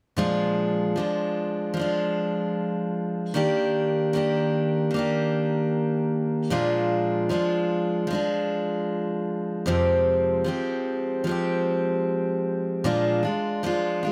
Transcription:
0.17 0.96 A#2 medium
0.17 0.95 F3 medium
0.17 0.96 G#3 medium
0.17 0.97 D4 medium
0.17 0.97 F4 medium
0.96 1.72 F3 medium
0.96 1.76 G#3 soft
0.96 1.79 D4 medium
0.96 1.77 F4 medium
1.74 3.33 F3 medium
1.74 3.34 G#3 medium
1.79 3.35 D4 medium
1.79 3.36 F4 medium
3.34 4.12 D#3 medium
3.34 4.14 A#3 medium
3.34 4.15 D4 medium
3.34 4.15 G4 medium
4.13 4.89 D#3 medium
4.13 4.94 A#3 medium
4.13 4.96 D4 medium
4.13 4.95 G4 medium
4.91 6.50 D#3 medium
4.91 6.51 A#3 medium
4.96 6.52 D4 medium
4.96 6.52 G4 medium
6.50 7.30 A#2 medium
6.50 7.29 F3 medium
6.50 7.30 G#3 medium
6.50 7.30 D4 medium
6.50 7.32 F4 medium
7.29 8.07 F3 medium
7.29 8.10 G#3 medium
7.29 8.10 D4 medium
7.29 8.14 F4 medium
8.07 9.67 F3 medium
8.07 9.67 G#3 medium
8.13 9.68 D4 medium
8.13 9.68 F4 medium
9.66 10.46 F2 medium
9.66 10.47 C3 medium
9.66 10.44 F3 medium
9.66 10.46 G#3 medium
9.66 10.46 C4 medium
9.66 10.47 G4 medium
10.44 11.23 F3 medium
10.44 11.26 G#3 medium
10.44 11.27 C4 medium
10.44 11.27 G4 medium
11.24 12.84 F3 medium
11.24 12.85 G#3 medium
11.29 12.85 C4 medium
11.29 12.86 G4 medium
12.84 13.24 A#2 medium
12.84 13.25 F3 medium
12.84 13.25 G#3 medium
12.84 13.23 D4 medium
12.84 13.22 F4 medium
13.23 13.63 G#3 soft
13.23 13.64 D4 soft
13.23 13.63 F4 soft
13.63 14.03 F3 medium
13.63 14.04 G#3 medium
13.63 14.03 D4 medium
13.63 14.02 F4 medium
14.03 14.12 G#3 soft
14.03 14.12 D4 soft
14.03 14.12 F4 soft

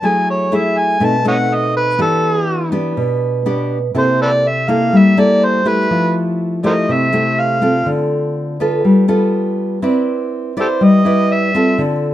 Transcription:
0.02 0.98 F#3 medium
0.02 0.48 A3 soft
0.02 0.48 E4 medium
0.02 0.48 G#4 medium
0.06 0.29 G#5 medium
0.30 0.57 C#5 medium
0.52 0.97 A3 medium
0.52 0.97 E4 medium
0.52 0.98 G#4 medium
0.52 0.80 E5 medium
0.79 1.06 G#5 medium
1.00 1.96 B2 medium
1.00 1.15 A3 soft
1.00 1.15 C4 medium
1.00 1.16 D#4 medium
1.05 1.27 A5 medium
1.25 1.95 A3 medium
1.25 1.95 C4 medium
1.25 1.95 D#4 medium
1.25 1.35 C#5 medium
1.25 1.37 D#5 medium
1.25 1.56 F#5 medium
1.55 1.76 D#5 medium
1.77 1.99 B4 medium
1.98 2.94 E3 medium
1.98 2.68 B3 medium
1.98 2.69 D4 medium
1.98 2.69 G4 medium
1.98 2.70 A4 medium
2.72 3.42 B3 medium
2.72 3.42 D4 medium
2.72 3.42 G4 medium
2.97 3.93 B2 medium
3.46 3.77 B3 medium
3.46 3.78 D4 medium
3.46 3.78 G4 medium
3.95 4.90 C3 medium
3.95 4.44 A#3 soft
3.95 4.44 E4 medium
3.95 4.44 A4 medium
3.95 4.19 C5 medium
4.22 4.31 A4 medium
4.22 4.29 B4 medium
4.22 4.49 D5 medium
4.48 4.71 E5 medium
4.68 5.13 A#3 medium
4.68 5.14 E4 medium
4.68 5.14 A4 medium
4.68 4.99 F5 medium
4.93 5.88 G3 medium
4.97 5.21 E5 medium
5.17 5.62 A#3 medium
5.17 5.63 E4 medium
5.17 5.63 A4 medium
5.17 5.46 D5 medium
5.45 5.69 C5 medium
5.65 6.60 A3 medium
5.65 6.60 E4 medium
5.65 6.60 G4 medium
5.65 6.16 B4 medium
5.91 6.86 F3 medium
6.63 7.09 A3 medium
6.63 7.09 E4 medium
6.63 7.09 G4 medium
6.63 6.74 A#4 medium
6.63 6.72 C5 medium
6.63 6.94 D#5 medium
6.89 7.84 C3 medium
6.89 7.41 E5 medium
7.13 7.58 A3 medium
7.13 7.58 E4 medium
7.13 7.58 G4 medium
7.40 7.88 F5 medium
7.62 8.56 C4 medium
7.62 8.56 F4 medium
7.62 8.56 A4 medium
7.86 8.82 D3 medium
8.60 9.05 B3 medium
8.60 9.05 F4 medium
8.60 9.05 A4 medium
8.84 9.80 G3 medium
9.08 9.78 B3 medium
9.08 9.78 F4 medium
9.08 9.78 A4 medium
9.82 10.78 C4 medium
9.82 10.52 E4 medium
9.82 10.52 B4 medium
9.82 10.52 D5 medium
10.57 11.01 E4 medium
10.57 10.68 G4 soft
10.57 10.66 A4 soft
10.57 11.01 B4 medium
10.57 10.85 C5 soft
10.57 11.02 D5 medium
10.81 11.76 G3 medium
10.81 11.35 D#5 medium
11.05 11.50 E4 medium
11.05 11.50 B4 medium
11.05 11.50 D5 medium
11.33 11.80 E5 medium
11.55 12.13 C4 medium
11.55 12.13 F4 medium
11.55 12.13 A4 medium
11.78 12.13 D3 medium

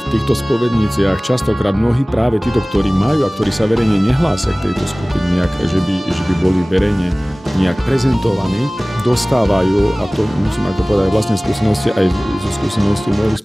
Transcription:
0.00 1.71 C#5 medium
0.05 0.47 C#2 medium
0.05 1.74 C#3 medium
0.39 2.07 F3 medium
0.73 1.14 C#2 medium
0.73 1.39 C#4 medium
1.06 1.73 G#3 medium
1.40 1.61 C#2 medium
1.40 2.41 C#4 medium
1.74 1.94 C#2 medium
1.74 2.75 G#3 medium
2.08 2.28 C#2 medium
2.08 2.75 F3 medium
2.42 2.62 F1 medium
2.42 2.75 C#4 medium
2.42 2.76 C5 medium
2.75 3.15 G1 loud
2.75 4.43 G2 medium
2.75 3.39 D5 medium
2.75 kick loud
2.75 open hi-hat medium
3.08 4.74 G3 medium
3.08 open hi-hat medium
3.42 3.63 G1 medium
3.42 4.09 D4 medium
3.42 snare loud
3.42 open hi-hat medium
3.76 3.96 G1 medium
3.76 4.41 B3 medium
3.76 5.11 E5 loud
3.76 open hi-hat medium
4.09 4.29 G1 medium
4.09 5.09 D4 medium
4.09 kick loud
4.09 open hi-hat medium
4.43 4.63 G1 medium
4.43 5.44 B3 medium
4.43 kick medium
4.43 open hi-hat soft
4.75 5.16 G1 medium
4.75 5.43 G3 medium
4.75 snare loud
4.75 open hi-hat medium
5.09 6.10 D4 medium
5.09 6.41 D5 medium
5.09 kick medium
5.09 open hi-hat soft
5.43 5.84 D2 medium
5.43 7.11 D3 medium
5.43 kick loud
5.43 open hi-hat medium
5.77 7.44 F3 medium
5.77 open hi-hat medium
6.10 6.50 D2 medium
6.10 6.75 D4 medium
6.10 snare loud
6.10 open hi-hat medium
6.44 7.09 A3 medium
6.44 open hi-hat medium
6.77 6.98 D2 medium
6.77 7.76 D4 medium
6.77 kick loud
6.77 open hi-hat medium
7.10 7.32 D2 medium
7.10 8.11 A3 medium
7.10 kick medium
7.10 open hi-hat medium
7.44 7.65 D2 medium
7.44 8.44 F3 medium
7.44 snare loud
7.44 open hi-hat medium
7.78 8.12 B1 medium
7.78 8.11 D4 medium
7.78 8.10 A4 medium
7.78 kick medium
7.78 open hi-hat medium
8.12 8.52 A#1 loud
8.12 9.78 A#2 medium
8.12 8.45 A#4 medium
8.12 kick loud
8.12 open hi-hat medium
8.45 10.11 F3 medium
8.45 8.76 C5 medium
8.45 open hi-hat medium
8.77 8.99 A#1 medium
8.77 9.43 D4 medium
8.77 9.14 D5 loud
8.77 snare loud
8.77 open hi-hat medium
9.11 9.32 A#1 medium
9.11 9.77 A#3 medium
9.11 9.47 A#4 medium
9.11 open hi-hat medium
9.45 9.65 A#1 medium
9.45 10.44 D4 medium
9.45 10.09 A#4 medium
9.45 kick loud
9.45 open hi-hat medium
9.78 9.99 A#1 medium
9.78 10.78 A#3 medium
9.78 kick medium
9.78 open hi-hat medium
10.11 10.51 D2 medium
10.11 11.10 F3 medium
10.11 snare loud
10.11 open hi-hat medium
10.45 10.78 D4 medium
10.45 13.07 F4 loud
10.45 kick medium
10.45 open hi-hat medium
10.78 11.18 C#2 loud
10.78 12.44 C#3 medium
10.78 kick loud
10.78 open hi-hat medium
11.11 12.74 F3 medium
11.11 open hi-hat medium
11.44 11.84 C#2 medium
11.44 12.09 C#4 medium
11.44 snare loud
11.44 open hi-hat medium
11.77 12.42 G#3 medium
11.77 open hi-hat medium
12.10 12.31 C#2 medium
12.10 13.08 C#4 medium
12.10 kick loud
12.10 snare medium
12.43 12.64 C#2 medium
12.43 13.36 G#3 medium
12.43 snare medium
12.62 snare medium
12.76 12.98 C#2 medium
12.76 13.36 F3 medium
12.76 snare medium
13.09 13.36 C#2 medium
13.09 13.36 C#4 medium
13.09 snare medium
13.28 snare medium

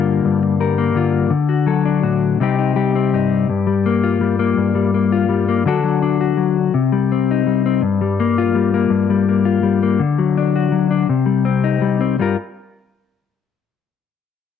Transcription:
0.00 0.24 G2 medium
0.00 0.94 D3 medium
0.00 0.59 G3 medium
0.00 0.77 A#3 medium
0.00 0.42 F4 medium
0.00 0.60 A#4 medium
0.25 1.32 G2 medium
0.43 muted clean electric guitar stroke medium
0.60 1.30 G3 medium
0.60 1.30 A#4 medium
0.78 1.32 A#3 medium
0.95 1.29 D3 medium
0.95 1.30 F4 medium
1.30 2.37 D3 medium
1.49 2.02 F#4 medium
1.66 2.37 F#3 medium
1.66 2.38 A4 medium
1.85 2.38 D4 medium
2.03 2.37 A2 medium
2.03 2.38 F#4 medium
2.40 3.48 C3 medium
2.40 2.75 G3 medium
2.40 2.94 C4 medium
2.40 2.57 D#4 medium
2.40 2.75 G4 medium
2.59 3.12 D#4 medium
2.76 3.46 G3 medium
2.76 5.65 G4 medium
2.95 3.47 C4 medium
3.13 3.48 G2 medium
3.13 3.47 D#4 medium
3.49 4.56 G2 medium
3.67 4.20 G3 medium
3.86 4.38 A#3 medium
4.04 5.11 F4 medium
4.21 4.74 G3 medium
4.39 4.93 A#3 medium
4.57 5.66 G2 medium
4.75 5.28 G3 medium
4.94 5.47 A#3 medium
5.12 5.64 F4 medium
5.29 5.63 G3 medium
5.48 5.66 A#3 medium
5.66 6.72 D3 medium
5.66 5.82 F#3 medium
5.66 6.01 D4 medium
5.66 6.19 F#4 medium
5.66 6.73 A4 medium
5.84 6.36 F#3 medium
6.02 6.56 D4 medium
6.21 6.72 F#4 medium
6.37 6.71 F#3 medium
6.74 7.83 C3 medium
6.92 7.45 G3 medium
7.12 7.65 C4 medium
7.31 7.82 D#4 medium
7.47 7.81 G3 medium
7.66 7.81 C4 medium
7.82 8.89 G2 medium
8.01 8.54 G3 medium
8.20 8.73 A#3 medium
8.38 9.44 F4 medium
8.55 9.09 G3 medium
8.74 9.28 A#3 medium
8.90 10.00 G2 medium
9.10 9.62 G3 medium
9.29 9.82 A#3 medium
9.45 9.98 F4 medium
9.63 9.98 G3 medium
9.83 10.01 A#3 medium
10.00 11.07 D3 medium
10.19 10.71 F#3 medium
10.38 10.89 D4 medium
10.56 11.07 F#4 medium
10.72 11.07 F#3 medium
10.91 11.07 D4 medium
11.09 12.18 C3 medium
11.26 11.80 G3 medium
11.45 12.00 C4 medium
11.64 12.16 D#4 medium
11.82 12.16 G3 medium
12.01 12.16 C4 medium
12.19 12.35 G2 medium
12.19 12.35 G3 medium
12.19 12.36 F4 medium
12.19 12.36 A#4 medium
12.19 muted clean electric guitar stroke medium

